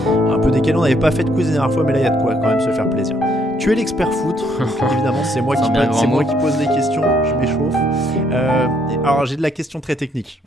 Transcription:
0.05 A1 A2 E4 A4
0.45 C4
0.84 E3
1.24 C4
1.65 E3 C5
1.85 E5
2.04 C4 F5 G5
2.43 C3 A4 E5
2.85 G3
3.21 A3 G5
3.63 E4
4.01 A3 A5
4.42 G4
4.79 G#2 C5 G#5
5.19 D#3
5.54 C4 F5
5.95 D#4
6.29 C4 D#5
6.66 G#4 F5
7.03 D#2 G4 D#5
7.42 A#2
7.74 G5
7.79 D#3
8.15 G3
8.48 D#3 A5
8.89 A#3

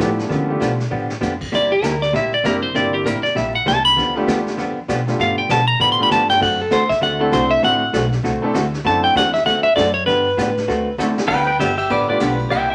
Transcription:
Already playing: E4
0.00 A2 D3 F3 A3 B3 D4 G4, snare, hi-hat pedal
0.19 snare
0.29 D3 F3 G#3 A#3 B3 C#4 D4 E4 F#4 G4, brush sweep, snare
0.48 A3 B3 D4 F4 G4
0.60 B2 D3 F3 B3 D4 G4, snare, hi-hat pedal
0.80 snare
0.91 A2 D3 F3 B3 D4 G4
1.10 snare
1.21 F2 D3 F3 B3 D4 G4, snare, hi-hat pedal
1.41 kick, crash
1.52 E2 C3 G3 A#3 E4 G4 D5, brush sweep, snare
1.72 G4
1.82 D2 C3 G3 A#3 E4 G4 A#4, snare, hi-hat pedal
2.02 D5, snare
2.13 A#1 C3 G3 A#3 E4 G4 E5, brush sweep, snare
2.34 D5
2.44 F#1 C3 G3 A#3 C4 D4 E4 G4 A#4, snare, hi-hat pedal
2.63 C5
2.74 G1 C3 G3 A#3 C4 D4 E4 G4 D5, brush sweep, snare
2.94 G4
3.04 A1 C3 G3 A#3 E4 G4 A#4, snare, hi-hat pedal
3.23 D5, muted upright bass stroke, snare
3.35 A#1 C3 G3 A#3 E4 G4 E5, brush sweep, snare
3.55 F#5
3.66 C2 C3 G3 A#3 E4 G4 A5, snare, hi-hat pedal
3.85 B5, snare
3.96 D2 D3 F3 B3 D4 G4, brush sweep, snare
4.15 A3 B3 D4 F4 G4
4.27 E2 D3 F3 B3 D4 G4, snare, hi-hat pedal
4.47 snare
4.57 F2 D3 F3 B3 D4 G4, brush sweep, snare
4.77 muted upright bass stroke
4.88 B2 D3 F3 B3 D4 G4, snare, hi-hat pedal
5.07 A3 B3 D4 F4 G4, snare
5.19 G2 D3 F3 B3 D4 G4 F5, brush sweep, snare
5.38 G5
5.49 B2 D3 F3 B3 D4 G4 A5, snare, hi-hat pedal
5.68 A#5
5.80 A2 D3 F3 B3 D4 G4 B5, brush sweep, snare
5.92 C6
5.99 A3 B3 D4 F4 G4
6.03 B5
6.10 G2 D3 F3 B3 D4 G4 A5, snare, hi-hat pedal
6.29 G5, snare
6.40 F#2 D3 A3 C4 F#4 A4 F#5, brush sweep, kick, snare, crash
6.61 A4
6.71 E2 D3 A3 C4 F#4 A4 C5, snare, hi-hat pedal
6.89 E5, kick, snare
7.01 D2 D3 A3 C4 F#4 A4 F#5, brush sweep, snare
7.19 A3 C4 D4 E4 F#4 A4
7.32 C2 D3 A3 C4 F#4 A4 C5, snare, hi-hat pedal
7.51 E5
7.62 A1 D3 A3 C4 D4 E4 F#4 A4 F#5, brush sweep, snare
7.93 B1 D3 A3 C4 F#4 A4, snare, hi-hat pedal
8.12 snare
8.23 C2 D3 A3 C4 F#4 A4, brush sweep, snare
8.42 A3 C4 D4 E4 A4, muted upright bass stroke
8.54 D2 D3 A3 C4 F#4 A4, snare, hi-hat pedal
8.74 snare
8.85 F#2 D3 A3 C4 D4 E4 F#4 A4 A5, brush sweep, snare
9.04 G5
9.15 E2 D3 A3 C4 F#4 A4 F#5, snare, hi-hat pedal
9.34 E5, snare
9.45 E2 D3 A3 C4 F#4 A4 F#5, brush sweep, snare
9.63 E5
9.75 F#2 D3 A3 C4 F#4 A4 D5, snare, hi-hat pedal
9.94 C#5
10.06 G2 D3 F3 B3 D4 G4 B4, brush sweep, snare
10.37 A2 D3 F3 B3 D4 G4, snare, hi-hat pedal
10.57 snare
10.68 D2 D3 A3 C4 F#4 A4, brush sweep, snare
10.98 E2 D3 A3 C4 D4 E4 F#4 A4, snare, hi-hat pedal
11.18 snare
11.28 D2 D3 F3 B3 D4 G4 B4 G5, kick, crash
11.47 B4 G5
11.59 G1 D3 F3 B3 D4 G4 E5, snare, hi-hat pedal, ride
11.78 G4 E5, ride
11.90 A1 D3 F3 B3 D4 G4 B4 D5, ride
12.08 A3 B3 D4 F4 G4 B4 D5
12.20 B1 D3 F3 B3 D4 G4 B4, snare, hi-hat pedal, ride
12.39 ride
12.50 C2 C3 G3 A#3 E4 G4 E5 G5, ride
12.70 E5 G5

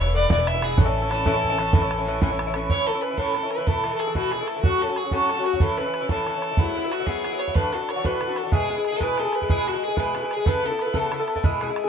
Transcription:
Already playing: E1
0.00 C#5
0.06 E3 B3 E4
0.14 A2 E3 B3 E4 D5
0.29 E1 G#2 E3 B3 E4 D5, bodhran
0.37 E3 B3 E4
0.47 E5, bodhran
0.54 E3 B3 E4
0.61 G#2 E3 B3 E4 G#4, bodhran
0.77 A1 A2 E3 C#4 E4 A4, bodhran
0.85 E3 C#4 E4
1.02 E3 C#4 E4
1.10 A2 E3 C#4 E4, bodhran
1.25 A2 E3 C#4 E4, bodhran
1.33 E3 C#4 E4
1.44 bodhran
1.50 E3 C#4 E4
1.58 A2 E3 C#4 E4, bodhran
1.73 A2 E3 C#4 E4, bodhran
1.82 E3 C#4 E4
1.91 bodhran
1.98 E3 C#4 E4
2.06 A2 E3 C#4 E4
2.21 A2 E3 C#4 E4, bodhran
2.30 E3 C#4 E4
2.39 bodhran
2.47 E3 C#4 E4
2.54 A2 E3 C#4 E4, bodhran
2.70 A2 E3 C#4 E4 C#5, bodhran
2.87 A2 E3 C#4 E4 A4
2.95 E3 C#4 E4
3.02 B4, bodhran
3.11 E3 C#4 E4
3.18 A2 E3 C#4 E4 A4, bodhran
3.35 A2 E3 C#4 E4 A4, bodhran
3.43 E3 C#4 E4
3.51 B4, bodhran
3.58 E3 C#4 E4
3.67 B2 E3 A3 E4 A4, bodhran
3.83 B2 E3 A3 E4, bodhran
3.91 E3 A3 E4
3.96 G#4 A4
4.00 bodhran
4.07 E3 A3 E4
4.15 B2 E3 A3 E4 F#4, bodhran
4.31 B2 E3 A3 E4 G#4, bodhran
4.41 E3 A3 E4
4.47 A4, bodhran
4.56 E3 A3 E4
4.63 A2 F#3 C#4 F#4, bodhran
4.82 A2 F#3 C#4 F#4 A4
4.88 F#3 C#4 F#4
4.96 G#4, bodhran
5.04 F#3 C#4 F#4
5.11 A2 F#3 C#4 F#4 A4, bodhran
5.29 A2 F#3 C#4 F#4, bodhran
5.38 F#3 C#4 F#4
5.44 F#4, bodhran
5.53 F#3 C#4 F#4, bodhran
5.60 A2 E3 C#4 E4 A4, bodhran
5.78 A2 E3 C#4 E4 B4, bodhran
5.86 E3 C#4 E4
5.94 bodhran
6.01 E3 C#4 E4
6.09 A2 E3 C#4 E4 A4, bodhran
6.27 A2 E3 C#4 E4, bodhran
6.35 E3 C#4 E4
6.42 bodhran
6.51 E3 C#4 E4
6.57 G#2 F#3 B3 E4, bodhran
6.75 G#2 F#3 B3 E4
6.84 F#3 B3 E4
6.92 F#4, bodhran
6.99 F#3 B3 E4
7.06 G#2 F#3 B3 E4 G#4, bodhran
7.24 G#2 F#3 B3 E4, bodhran
7.32 F#3 B3 E4
7.39 C#5, bodhran
7.47 F#3 B3 E4, bodhran
7.55 A2 E3 D4 F#4 B4, bodhran
7.72 A2 E3 D4 F#4 A4, bodhran
7.80 E3 D4 F#4
7.89 C#5, bodhran
7.96 E3 D4 F#4
8.04 A2 E3 D4 F#4 B4, bodhran
8.19 A2 E3 D4 F#4, bodhran
8.28 E3 D4 F#4
8.36 A4, bodhran
8.44 E3 D4 F#4
8.51 B2 G#3 E4 G#4, bodhran
8.68 B2 G#3 E4 G#4
8.77 G#3 E4 G#4
8.84 G#4, bodhran
8.92 G#3 E4 G#4
8.97 B2 G#3 E4 A4, bodhran
9.01 G#4 B4
9.17 B2 G#3 E4 G#4 A4, bodhran
9.25 G#3 E4 G#4
9.33 B4, bodhran
9.41 G#3 E4 G#4, bodhran
9.48 B2 G#3 E4 G#4, bodhran
9.66 B2 G#3 E4 F#4 G#4, bodhran
9.73 G#3 E4 G#4
9.84 G#4
9.88 G#3 E4 G#4
9.96 B2 G#3 E4 G#4 B4, bodhran
10.14 B2 G#3 E4 G#4, bodhran
10.22 G#3 E4 G#4
10.31 G#4, bodhran
10.37 G#3 E4 G#4
10.45 C#3 B3 E4 A4 B4, bodhran
10.62 C#3 B3 E4 A4
10.70 B3 E4 A4
10.79 B4, bodhran
10.86 B3 E4 A4
10.93 C#3 B3 E4 A4, bodhran
11.11 C#3 B3 E4 A4, bodhran
11.15 A4
11.19 B3 E4 A4
11.28 bodhran
11.35 B3 E4 A4, bodhran
11.43 B2 G#3 E4 G#4, bodhran
11.61 B2 G#3 E4 G#4, bodhran
11.69 G#3 E4 G#4
11.76 bodhran
11.84 G#4

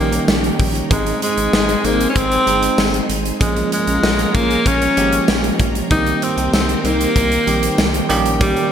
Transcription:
Already playing: A#1 D#3 G3 A#3 C#4 D#4 G4 A#4 C#5 G5
0.12 closed hi-hat
0.28 A#1, snare, tambourine
0.44 closed hi-hat
0.59 A#1, kick, open hi-hat
0.75 closed hi-hat
0.90 G#1 G#3 C4 D#4 G#4 C5 G#5, kick, closed hi-hat
1.06 closed hi-hat
1.22 G#3, closed hi-hat
1.37 G#1 C4 D#4 G#4, closed hi-hat
1.53 G#1, snare, tambourine
1.69 closed hi-hat
1.84 G#1 A#3 C4 D#4 G#4, closed hi-hat
2.00 closed hi-hat
2.09 C#4
2.16 G#1 C4, kick, closed hi-hat
2.32 closed hi-hat
2.46 G1 G#3 C4 D#4, closed hi-hat
2.63 closed hi-hat
2.78 G#1, snare, tambourine
2.94 closed hi-hat
3.09 G#1, closed hi-hat
3.25 closed hi-hat
3.40 A#1 F3 G#3 A#3 C#4 F4 G#4 A#4 C#5 A#5, kick, closed hi-hat
3.56 closed hi-hat
3.72 G#3, closed hi-hat
3.87 A#1 C#4 F4 G#4, closed hi-hat
4.03 A#1, snare, tambourine
4.19 closed hi-hat
4.35 A#1 A#3 C#4 F4 G#4, kick, closed hi-hat
4.51 closed hi-hat
4.66 A#1 C#4, kick, closed hi-hat
4.82 closed hi-hat
4.96 G#1 F3 G#3 A#3 C#4 G4, closed hi-hat
5.12 closed hi-hat
5.28 A#1, snare, tambourine
5.44 closed hi-hat
5.59 A#1, kick, closed hi-hat
5.75 closed hi-hat
5.90 C2 D#3 G3 A#3 C4 D#4 G4 A#4 C5 G5, kick, closed hi-hat
6.06 closed hi-hat
6.22 C4, closed hi-hat
6.37 C2 C4 D#4 G4, closed hi-hat
6.53 C2 C4, snare, tambourine
6.69 closed hi-hat
6.84 C2 A#3 C4 D#4 G4, closed hi-hat
7.01 closed hi-hat
7.16 C2, kick, closed hi-hat
7.32 closed hi-hat
7.46 A#1 D#3 G3 A#3 C4 G4, closed hi-hat
7.63 closed hi-hat
7.78 C2, snare, tambourine
7.94 closed hi-hat
8.09 A#1 D#3 G3 A#3 C#4 D#4 G4 A#4 C#5, closed hi-hat
8.26 closed hi-hat
8.41 G3, kick, closed hi-hat
8.56 closed hi-hat

